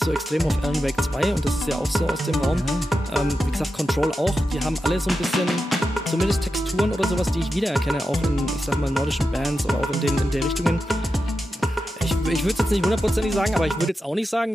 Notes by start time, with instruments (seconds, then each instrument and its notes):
0.01 kick, cross-stick, closed hi-hat, shaker
0.16 cross-stick, closed hi-hat, shaker
0.26 open hi-hat
0.40 808-style bass G1, synth arpeggio sound D3, closed hi-hat, shaker
0.50 808-style bass F1, synth arpeggio sound D4, kick, closed hi-hat, shaker
0.64 synth arpeggio sound B3, closed hi-hat, shaker
0.74 synth arpeggio sound B3, open hi-hat
0.88 closed hi-hat, shaker
0.98 808-style bass G1, synth arpeggio sound D4, kick, cross-stick, closed hi-hat, shaker
1.13 closed hi-hat, shaker
1.22 808-style bass B1, cross-stick, open hi-hat
1.36 808-style bass D1, kick, closed hi-hat, shaker
1.47 synth arpeggio sound D4, kick, closed hi-hat, shaker
1.61 synth arpeggio sound B3, shaker
1.71 synth arpeggio sound B3, open hi-hat
1.85 808-style bass G1, closed hi-hat, shaker
1.95 synth arpeggio sound G3, kick, cross-stick, closed hi-hat, shaker
2.09 cross-stick, closed hi-hat, shaker
2.19 synth arpeggio sound D3, open hi-hat
2.33 808-style bass G1, synth arpeggio sound D4, closed hi-hat, shaker
2.43 808-style bass F1, synth arpeggio sound F4, kick, closed hi-hat, shaker
2.57 closed hi-hat, shaker
2.68 synth arpeggio sound D4, open hi-hat
2.82 closed hi-hat, shaker
2.92 808-style bass G2, synth arpeggio sound G3, kick, cross-stick, closed hi-hat, shaker
3.06 closed hi-hat, shaker
3.16 808-style bass G1, synth arpeggio sound G4, cross-stick, open hi-hat
3.30 kick, closed hi-hat, shaker
3.40 synth arpeggio sound B3, kick, closed hi-hat, shaker
3.54 synth arpeggio sound G3, shaker
3.65 open hi-hat
3.79 closed hi-hat, shaker
3.89 kick, cross-stick, closed hi-hat, shaker
4.03 cross-stick, closed hi-hat, shaker
4.13 open hi-hat
4.26 808-style bass G1, synth arpeggio sound D3, closed hi-hat, shaker
4.37 808-style bass F1, synth arpeggio sound D4, kick, closed hi-hat, shaker
4.51 synth arpeggio sound B3, closed hi-hat, shaker
4.61 synth arpeggio sound B3, open hi-hat
4.75 closed hi-hat, shaker
4.85 808-style bass G1, synth arpeggio sound D4, cross-stick, closed hi-hat, shaker
5.00 closed hi-hat, shaker
5.10 808-style bass F1, snare, open hi-hat
5.24 snare, closed hi-hat, shaker
5.34 synth arpeggio sound D4, snare, closed hi-hat, shaker
5.48 synth arpeggio sound B3, snare, closed hi-hat, shaker
5.58 synth arpeggio sound B3, open hi-hat
5.72 snare, closed hi-hat, shaker
5.82 synth arpeggio sound A3, kick, cross-stick, closed hi-hat, shaker
5.96 cross-stick, closed hi-hat, shaker
6.06 synth arpeggio sound E3, open hi-hat
6.20 808-style bass A1, synth arpeggio sound E4, closed hi-hat, shaker
6.30 808-style bass G1, synth arpeggio sound G4, kick, closed hi-hat, shaker
6.45 closed hi-hat, shaker
6.55 synth arpeggio sound E4, open hi-hat
6.69 closed hi-hat, shaker
6.79 808-style bass A2, synth arpeggio sound A3, kick, cross-stick, closed hi-hat, shaker
6.93 closed hi-hat, shaker
7.03 808-style bass A1, synth arpeggio sound A3, cross-stick, open hi-hat
7.17 kick, closed hi-hat, shaker
7.27 synth arpeggio sound D4, kick, closed hi-hat, shaker
7.41 synth arpeggio sound A3, shaker
7.52 open hi-hat
7.66 closed hi-hat, shaker
7.75 kick, cross-stick, closed hi-hat, shaker
7.90 cross-stick, closed hi-hat, shaker
8.00 open hi-hat
8.14 808-style bass A1, synth arpeggio sound E3, closed hi-hat, shaker
8.24 808-style bass G1, synth arpeggio sound E4, kick, closed hi-hat, shaker
8.38 synth arpeggio sound C4, closed hi-hat, shaker
8.48 synth arpeggio sound D4, open hi-hat
8.62 closed hi-hat, shaker
8.72 808-style bass A1, synth arpeggio sound E4, kick, cross-stick, closed hi-hat, shaker
8.87 closed hi-hat, shaker
8.96 808-style bass D2, cross-stick, open hi-hat
9.10 808-style bass E1, kick, closed hi-hat, shaker
9.20 synth arpeggio sound E4, kick, closed hi-hat, shaker
9.35 synth arpeggio sound C4, shaker
9.45 synth arpeggio sound D4, open hi-hat
9.59 808-style bass A1, closed hi-hat, shaker
9.69 synth arpeggio sound A3, kick, cross-stick, closed hi-hat, shaker
9.83 cross-stick, closed hi-hat, shaker
9.93 synth arpeggio sound E3, open hi-hat
10.08 808-style bass A1, synth arpeggio sound E4, closed hi-hat, shaker
10.17 808-style bass G1, synth arpeggio sound G4, kick, closed hi-hat, shaker
10.32 closed hi-hat, shaker
10.42 synth arpeggio sound E4, open hi-hat
10.56 closed hi-hat, shaker
10.66 808-style bass A2, synth arpeggio sound A3, kick, cross-stick, closed hi-hat, shaker
10.81 closed hi-hat, shaker
10.90 808-style bass A1, synth arpeggio sound A3, cross-stick, open hi-hat
11.04 kick, closed hi-hat, shaker
11.14 synth arpeggio sound D4, kick, closed hi-hat, shaker
11.28 synth arpeggio sound A3, shaker
11.39 open hi-hat
11.53 closed hi-hat, shaker
11.63 kick, cross-stick, closed hi-hat, shaker
11.77 cross-stick, closed hi-hat, shaker
11.87 open hi-hat
12.01 808-style bass A1, synth arpeggio sound E3, closed hi-hat, shaker
12.11 808-style bass G1, synth arpeggio sound E4, kick, closed hi-hat, shaker
12.25 synth arpeggio sound C4, closed hi-hat, shaker
12.35 synth arpeggio sound D4, open hi-hat
12.49 closed hi-hat, shaker
12.59 808-style bass A1, synth arpeggio sound E4, kick, cross-stick, closed hi-hat, shaker
12.74 closed hi-hat, shaker
12.84 808-style bass D2, synth arpeggio sound A3, cross-stick, open hi-hat
12.98 808-style bass E1, kick, closed hi-hat, shaker
13.08 synth arpeggio sound E4, kick, closed hi-hat, shaker
13.22 synth arpeggio sound C4, shaker
13.32 synth arpeggio sound A3, open hi-hat
13.46 808-style bass A1, closed hi-hat, shaker
13.56 synth arpeggio sound G3, kick, cross-stick, closed hi-hat, shaker
13.70 cross-stick, closed hi-hat, shaker
13.80 synth arpeggio sound D3, open hi-hat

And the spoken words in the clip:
so extrem auf Alan Wake 2 und das ist ja auch so aus dem Raum. Ja. Ähm, wie gesagt, Control auch, die haben alle so ein bisschen zumindest Texturen oder sowas, die ich wiedererkenne, auch in, ich sag mal, nordischen Bands oder auch in den, in der Richtungen ich, ich würde es jetzt nicht hundertprozentig sagen, aber ich würde jetzt auch nicht sagen,